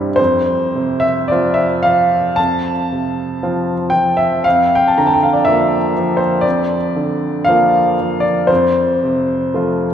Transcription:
0.00 0.15 C2 medium
0.00 0.19 G2 medium
0.00 0.21 G3 soft
0.00 0.21 C4 medium
0.00 0.21 E4 medium
0.00 0.21 G4 medium
0.00 0.16 C5 soft
0.00 0.21 E5 medium
0.16 2.34 F2 medium
0.16 1.02 C5 medium
0.75 1.64 C3 medium
1.00 1.29 E5 medium
1.28 1.81 F3 soft
1.28 1.81 C4 soft
1.28 1.81 F4 medium
1.28 1.57 D5 medium
1.54 1.83 E5 medium
1.83 2.70 F3 soft
1.83 2.37 F5 medium
2.36 4.41 F2 medium
2.36 3.92 A5 medium
2.92 3.73 C3 soft
3.43 3.90 F3 medium
3.43 3.90 C4 soft
3.43 3.90 F4 medium
3.90 4.45 F3 soft
3.90 4.17 G5 medium
4.17 4.44 E5 medium
4.44 6.42 F2 medium
4.44 4.76 F5 medium
4.75 4.90 G5 medium
4.88 5.00 A5 medium
4.98 5.77 D3 soft
4.98 5.08 A#5 medium
5.07 5.16 A5 medium
5.14 5.24 G5 medium
5.23 5.35 F5 medium
5.33 5.46 D5 medium
5.45 5.92 F3 soft
5.45 5.93 A#3 soft
5.45 5.93 F4 soft
5.45 6.19 E5 medium
5.98 6.76 F3 medium
6.17 6.43 C5 medium
6.41 8.45 F2 medium
6.41 7.44 D5 medium
6.96 7.77 D3 soft
7.45 7.94 F3 medium
7.45 7.94 A#3 medium
7.45 7.94 F4 medium
7.45 8.23 F5 medium
8.00 8.51 F3 soft
8.20 8.48 D5 medium
8.47 9.93 F2 medium
8.47 9.93 C5 medium
9.04 9.84 C3 medium
9.54 9.93 F3 soft
9.54 9.93 A3 soft
9.54 9.93 F4 medium

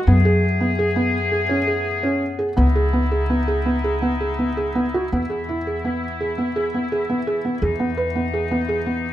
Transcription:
0.07 2.53 F#2 medium
0.07 2.40 E3 medium
0.07 2.40 A3 medium
0.07 5.07 B3 medium
0.07 0.17 B3 medium
0.07 2.40 G#4 medium
0.25 0.43 G#4 medium
0.60 0.70 B3 medium
0.79 0.88 G#4 medium
0.96 1.14 B3 medium
1.32 1.41 G#4 medium
1.49 1.59 C#4 medium
1.67 1.86 G#4 medium
2.03 2.22 C#4 medium
2.39 2.48 G#4 medium
2.57 5.08 C#2 medium
2.57 2.66 B3 medium
2.57 5.09 D#4 medium
2.57 5.09 E4 medium
2.75 2.85 G#4 medium
2.93 3.02 B3 medium
3.11 3.21 G#4 medium
3.30 3.39 B3 medium
3.48 3.57 G#4 medium
3.66 3.75 B3 medium
3.84 3.93 G#4 medium
4.02 4.11 B3 medium
4.21 4.30 G#4 medium
4.39 4.48 B3 medium
4.57 4.66 G#4 medium
4.75 4.85 B3 medium
4.94 5.03 F#4 medium
5.12 7.59 E2 medium
5.12 9.12 E3 medium
5.12 9.12 B3 medium
5.12 5.22 B3 medium
5.12 7.60 E4 medium
5.30 5.39 G#4 medium
5.49 5.58 E4 medium
5.67 5.76 G#4 medium
5.85 6.03 B3 medium
6.21 6.29 G#4 medium
6.38 6.47 B3 medium
6.56 6.65 G#4 medium
6.74 6.83 B3 medium
6.92 7.01 G#4 medium
7.10 7.19 B3 medium
7.27 7.36 G#4 medium
7.45 7.54 B3 medium
7.62 9.12 E2 medium
7.62 9.12 D#4 medium
7.62 7.71 G#4 medium
7.80 7.89 B3 medium
7.97 8.07 B4 medium
8.15 8.25 B3 medium
8.34 8.43 G#4 medium
8.51 8.60 B3 medium
8.69 8.78 G#4 medium
8.86 9.04 B3 medium

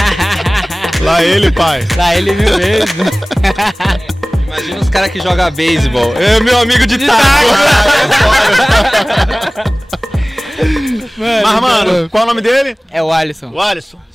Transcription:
0.11 cross-stick medium
0.11 djembe tone medium
0.11 shaker soft
0.21 open hi-hat medium
0.21 djembe bass medium
0.21 shaker medium
0.35 closed hi-hat soft
0.35 djembe tone medium
0.35 shaker soft
0.46 kick loud
0.46 cross-stick medium
0.46 closed hi-hat medium
0.46 shaker medium
0.60 shaker soft
0.70 open hi-hat medium
0.70 djembe tone medium
0.70 shaker medium
0.84 cross-stick medium
0.84 closed hi-hat soft
0.84 djembe slap medium
0.84 shaker soft
0.94 kick loud
0.94 clap loud
0.94 closed hi-hat medium
0.94 djembe tone medium
0.94 shaker medium
1.09 djembe slap medium
1.09 shaker soft
1.19 cross-stick medium
1.19 open hi-hat medium
1.19 shaker medium
1.32 closed hi-hat soft
1.32 mid tom medium
1.32 djembe slap loud
1.32 djembe tone medium
1.32 shaker soft
1.43 kick loud
1.43 closed hi-hat medium
1.43 shaker medium
1.56 cross-stick medium
1.56 djembe slap medium
1.56 djembe tone medium
1.56 shaker soft
1.67 open hi-hat medium
1.67 shaker medium
1.81 closed hi-hat soft
1.81 mid tom medium
1.81 shaker soft
1.90 kick loud
1.90 cross-stick medium
1.90 clap loud
1.90 closed hi-hat medium
1.90 djembe tone medium
1.90 shaker medium
2.05 shaker soft
2.15 clap medium
2.15 open hi-hat medium
2.15 djembe tone medium
2.15 djembe bass loud
2.15 shaker medium
2.29 cross-stick loud
2.29 closed hi-hat soft
2.29 djembe slap loud
2.29 shaker soft
2.40 kick loud
2.40 closed hi-hat medium
2.40 shaker medium
2.53 djembe tone medium
2.53 shaker soft
2.63 cross-stick medium
2.63 clap medium
2.63 mid tom medium
2.63 open hi-hat loud
2.63 djembe bass loud
2.63 shaker medium
2.77 closed hi-hat soft
2.77 djembe tone medium
2.77 shaker soft
2.88 clap loud
2.88 closed hi-hat medium
2.88 shaker medium
3.02 cross-stick medium
3.02 shaker soft
3.12 mid tom medium
3.12 open hi-hat medium
3.12 djembe tone medium
3.12 shaker medium
3.26 closed hi-hat soft
3.26 shaker soft
3.37 kick loud
3.37 shaker soft
3.50 cross-stick medium
3.50 shaker soft
3.61 djembe tone medium
3.61 shaker medium
3.75 shaker soft
3.85 kick loud
3.85 cross-stick medium
3.85 djembe tone medium
3.85 shaker medium
3.99 shaker soft
4.09 djembe bass medium
4.09 shaker medium
4.23 cross-stick medium
4.23 djembe tone medium
4.23 shaker soft
4.33 kick loud
4.33 shaker soft
4.48 djembe tone medium
4.48 shaker soft
4.58 cross-stick medium
4.58 shaker medium
4.72 djembe slap medium
4.72 shaker soft
4.82 kick loud
4.82 djembe tone medium
4.82 shaker soft
4.96 cross-stick medium
4.96 djembe slap medium
4.96 shaker soft
5.06 djembe tone medium
5.06 shaker medium
5.20 djembe slap loud
5.20 shaker soft
5.30 kick loud
5.30 cross-stick medium
5.30 shaker soft
5.44 djembe slap medium
5.44 djembe tone medium
5.44 shaker soft
5.55 shaker medium
5.68 cross-stick medium
5.68 djembe tone medium
5.68 shaker soft
5.78 kick loud
5.78 shaker medium
5.93 shaker soft
6.03 cross-stick medium
6.03 djembe tone medium
6.03 djembe bass medium
6.03 shaker medium
6.16 djembe slap loud
6.16 shaker soft
6.27 kick loud
6.27 djembe tone medium
6.27 shaker soft
6.41 cross-stick loud
6.41 shaker soft
6.51 djembe bass medium
6.51 shaker medium
6.65 djembe tone medium
6.65 shaker soft
6.75 kick loud
6.75 cross-stick medium
6.75 shaker medium
6.89 djembe tone medium
6.89 shaker soft
7.00 shaker medium
7.13 cross-stick medium
7.13 shaker soft
7.23 kick loud
7.23 shaker medium
7.38 shaker soft
7.48 cross-stick medium
7.48 shaker medium
7.62 shaker soft
7.72 kick loud
7.72 shaker medium
7.86 cross-stick medium
7.86 shaker soft
7.96 shaker medium
8.10 shaker soft
8.20 kick loud
8.20 cross-stick medium
8.20 shaker medium
8.35 shaker soft
8.45 shaker medium
8.59 cross-stick medium
8.59 shaker soft
8.69 kick loud
8.69 shaker medium
8.83 shaker soft
8.93 cross-stick medium
8.93 shaker medium
9.07 shaker soft
9.17 kick loud
9.17 shaker soft
9.31 cross-stick medium
9.31 shaker soft
9.41 shaker medium
9.55 shaker soft
9.66 kick loud
9.66 cross-stick medium
9.66 shaker medium
9.80 shaker soft
9.90 shaker medium
10.03 cross-stick medium
10.03 shaker soft
10.14 kick loud
10.14 shaker soft
10.28 shaker soft
10.38 cross-stick medium
10.38 shaker medium
10.52 shaker soft
10.62 kick loud
10.62 shaker soft
10.76 cross-stick medium
10.76 shaker soft
10.87 shaker medium
11.01 shaker soft

